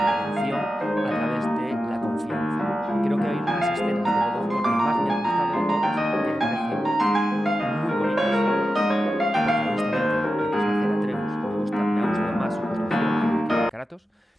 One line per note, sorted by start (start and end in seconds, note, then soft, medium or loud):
0.00 0.18 C2 medium
0.07 0.35 G#5 medium
0.22 0.39 D#3 soft
0.22 0.39 G#3 soft
0.22 0.39 D#4 soft
0.36 0.52 F5 medium
0.52 0.77 C2 medium
0.52 0.75 D#5 medium
0.81 0.98 D#3 soft
0.81 0.98 G#3 soft
0.81 0.98 D#4 soft
0.81 0.96 C5 medium
0.97 1.11 C#5 medium
1.11 1.37 D#2 medium
1.11 2.77 D#5 medium
1.42 1.58 G3 soft
1.42 1.58 A#3 soft
1.42 1.58 D#4 soft
1.70 1.95 A#2 medium
2.01 2.17 G3 soft
2.01 2.17 A#3 soft
2.01 2.17 D#4 soft
2.30 2.55 D#2 medium
2.59 2.81 C2 medium
2.88 3.10 C#2 soft
3.17 3.40 D#1 medium
3.17 3.40 D#2 medium
3.47 3.73 F2 medium
3.47 3.62 G#5 medium
3.61 3.97 F5 medium
3.77 3.93 F3 soft
3.77 3.94 G#3 soft
3.77 3.94 C4 soft
4.05 4.32 C2 medium
4.05 4.21 A#5 medium
4.21 4.45 G#5 medium
4.36 4.52 F3 soft
4.36 4.53 G#3 soft
4.36 4.53 C4 soft
4.50 4.65 C6 medium
4.64 4.90 A#2 medium
4.64 4.80 D6 medium
4.79 5.03 A#5 medium
4.95 5.11 F3 soft
4.95 5.12 G#3 soft
4.95 5.12 D4 soft
5.10 5.24 G#5 medium
5.24 5.50 F2 medium
5.24 5.52 A#5 medium
5.53 5.70 F3 soft
5.53 5.70 G#3 soft
5.53 5.70 D4 soft
5.53 5.68 C6 medium
5.69 5.83 A#5 medium
5.83 6.08 D#2 medium
5.83 5.98 G5 medium
5.97 6.32 D#5 medium
6.13 6.29 D#3 soft
6.13 6.29 G3 soft
6.13 6.29 C#4 medium
6.41 6.66 A#2 medium
6.41 6.56 G#5 medium
6.55 6.84 G5 medium
6.71 6.87 D#3 soft
6.71 6.87 G3 soft
6.71 6.87 C#4 soft
6.85 7.00 A#5 medium
7.00 7.25 G#2 medium
7.00 7.15 C6 medium
7.15 7.43 G#5 medium
7.31 7.46 D#3 soft
7.31 7.46 G#3 soft
7.31 7.47 C4 medium
7.46 7.59 F5 medium
7.59 7.84 D#2 medium
7.59 7.82 D#5 medium
7.89 8.05 D#3 soft
7.89 8.05 G#3 soft
7.89 8.06 C4 soft
7.89 8.03 A#4 medium
8.04 8.18 C5 medium
8.17 8.42 C#2 medium
8.17 8.32 C#5 loud
8.32 8.73 A#4 medium
8.46 8.62 F3 soft
8.46 8.63 G#3 medium
8.46 8.63 C#4 medium
8.75 9.01 G#2 medium
8.75 8.90 D#5 loud
8.90 9.18 C#5 medium
9.05 9.21 F3 soft
9.05 9.21 G#3 soft
9.05 9.22 C#4 soft
9.20 9.34 F5 medium
9.34 9.60 D#2 medium
9.34 9.49 G5 loud
9.48 9.76 F5 medium
9.64 9.80 D#3 soft
9.64 9.80 G#3 medium
9.64 9.80 C4 medium
9.78 9.93 D#5 medium
9.93 10.18 D#2 medium
9.93 10.16 C5 medium
10.23 10.39 D#3 soft
10.23 10.40 G3 soft
10.23 10.40 C#4 soft
10.23 10.37 A#4 medium
10.39 10.53 A#4 medium
10.52 10.78 G#2 medium
10.52 11.95 G#4 medium
10.83 10.99 D#3 soft
10.83 10.99 G#3 soft
10.83 10.99 C4 soft
11.12 11.37 D#2 medium
11.42 11.58 D#3 soft
11.42 11.59 G#3 soft
11.42 11.59 C4 soft
11.72 11.97 G#2 medium
12.02 12.25 F1 medium
12.02 12.24 F2 medium
12.32 12.54 G1 medium
12.32 12.54 G2 medium
12.62 12.84 F1 medium
12.62 12.84 F2 soft
12.91 13.16 D#1 medium
12.91 13.16 D#2 medium
13.21 13.37 D#3 medium
13.21 13.37 G3 medium
13.21 13.37 A#3 medium
13.50 13.69 A#1 medium
13.50 13.69 A#2 medium
13.50 13.69 A#4 medium
13.50 13.69 D#5 medium